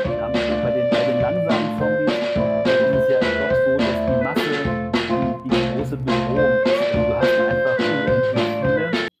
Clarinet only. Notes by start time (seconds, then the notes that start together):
0.04 D5
1.80 C5
2.09 D5
2.66 C5
2.93 C5
3.21 B4
3.50 C5
3.78 D5
4.08 C5
4.21 B4
4.35 A4
6.37 C5
6.64 D5
7.20 C5
7.49 C5
7.77 B4
8.06 C5
8.33 D5
8.63 C5
8.77 B4
8.93 A4